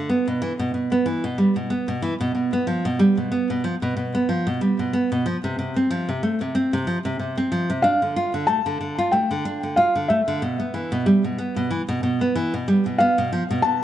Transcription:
0.09 B3
0.28 B2
0.42 E3
0.59 B2
0.74 B2
0.92 B3
1.06 E3
1.24 B2
1.38 G3
1.56 B2
1.70 B3
1.88 B2
2.02 E3
2.21 B2
2.35 B2
2.53 B3
2.67 F3
2.85 B2
2.99 G3
3.17 B2
3.32 B3
3.50 B2
3.64 F3
3.82 B2
3.97 B2
4.15 B3
4.29 F3
4.47 B2
4.61 G3
4.79 B2
4.93 B3
5.12 B2
5.26 F3
5.44 C3
5.59 C3
5.76 C4
5.90 F3
6.09 C3
6.23 A3
6.41 C3
6.55 C4
6.73 C3
6.87 F3
7.05 C3
7.19 C3
7.38 C4
7.52 F3
7.70 C3
7.82 D4 F5
8.02 D3
8.16 F4
8.34 D3
8.47 A3 A5
8.66 D3
8.81 D3
8.98 F4
9.12 A3 G5
9.31 D3
9.45 D4
9.63 D3
9.76 F4 F5
9.95 D3
10.08 A3 E5
10.28 D3
10.42 B2
10.60 B3
10.74 E3
10.92 B2
11.06 G3
11.24 B2
11.38 B3
11.56 B2
11.71 E3
11.89 B2
12.03 B2
12.21 B3
12.35 E3
12.54 B2
12.68 G3
12.86 B2
12.98 B3 F5
13.18 B2
13.33 F3
13.51 B2
13.62 B2 A5

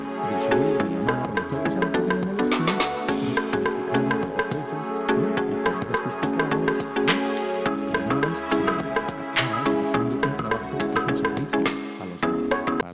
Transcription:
Already playing: F#3 A3 C#4 F#4 G#4
0.51 F#1 A3 C#4 F#4 G#4
0.80 C#2 C#3 G#3 C#4 E4 G#4, kick
1.09 cross-stick
1.25 E2, kick
1.37 cross-stick
1.65 C#2 G#3 C#4 E4 G#4, kick
1.82 cross-stick
1.94 D2 D3 A3 B3 D4 F#4 A4, kick
2.10 cross-stick
2.23 kick
2.39 B3 D4 F#4 A4
2.52 snare
2.68 snare
2.80 D2, snare
3.08 F#1 F#3 A3 C#4 F#4 G#4, kick, crash, shaker
3.25 shaker
3.37 cross-stick, closed hi-hat, shaker
3.53 A3 C#4 F#4 G#4, kick, shaker
3.66 cross-stick, shaker
3.82 shaker
3.94 G#1 A3 C#4 F#4 G#4, closed hi-hat, shaker
4.11 cross-stick, shaker
4.23 F#1, kick, shaker
4.39 cross-stick, shaker
4.51 kick, closed hi-hat, shaker
4.67 shaker
4.81 shaker
4.96 shaker
5.09 A3 C#4 F#4 G#4, closed hi-hat, shaker
5.25 shaker
5.37 F#1 A3 C#4 F#4 G#4, kick, shaker
5.54 shaker
5.66 cross-stick, closed hi-hat, shaker
5.82 kick, shaker
5.94 cross-stick, shaker
6.10 shaker
6.23 G#1 A3 C#4 F#4 G#4, kick, closed hi-hat, shaker
6.39 cross-stick, shaker
6.51 F#1 A3 C#4 F#4 G#4, kick, shaker
6.68 cross-stick, shaker
6.80 kick, closed hi-hat, shaker
6.96 A3 C#4 F#4 G#4, shaker
7.09 cross-stick, clap, shaker
7.25 shaker
7.37 closed hi-hat, shaker
7.53 shaker
7.66 C#2 C#3 G#3 C#4 E4 G#4, kick, high woodblock, shaker
7.82 shaker
7.94 cross-stick, closed hi-hat, cabasa, shaker
8.10 G#3 C#4 E4 G#4, kick, high woodblock, shaker
8.23 cross-stick, shaker
8.39 shaker
8.51 D2 G#3 C#4 E4 G#4, closed hi-hat, cabasa, shaker
8.67 cross-stick, high woodblock, shaker
8.80 C#2, kick, shaker
8.96 cross-stick, shaker
9.08 kick, closed hi-hat, cabasa, shaker
9.25 shaker
9.37 clap, shaker
9.53 high woodblock, shaker
9.66 G#3 C#4 E4 G#4, closed hi-hat, cabasa, shaker
9.82 shaker
9.94 C#2 G#3 C#4 E4 F#4 G#4, kick, high woodblock, shaker
10.11 shaker
10.23 cross-stick, closed hi-hat, cabasa, shaker
10.39 kick, high woodblock, shaker
10.51 cross-stick, shaker
10.67 shaker
10.80 D2 G#3 C#4 E4 G#4, kick, closed hi-hat, cabasa, shaker
10.96 cross-stick, high woodblock, shaker
11.08 C#2 G#3 C#4 E4 G#4, kick, shaker
11.24 cross-stick, shaker
11.37 kick, closed hi-hat, cabasa, shaker
11.53 G#3 C#4 E4 G#4, shaker
11.66 kick, snare
12.23 C#2 C#3 G#3 B3 C#4 E4 G#4, kick, high woodblock, shaker
12.39 shaker
12.51 C#5, cross-stick, closed hi-hat, cabasa, shaker
12.67 D2 B3 C#4 E4 G#4, kick, high woodblock, shaker

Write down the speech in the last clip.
de subir, de llamar, de toda esa pequeña molestia de purificar, ofreces, ¿no? Y purificas tus pecados, ¿no? Y además eh, acabas haciendo un trabajo que es un servicio a los demás, para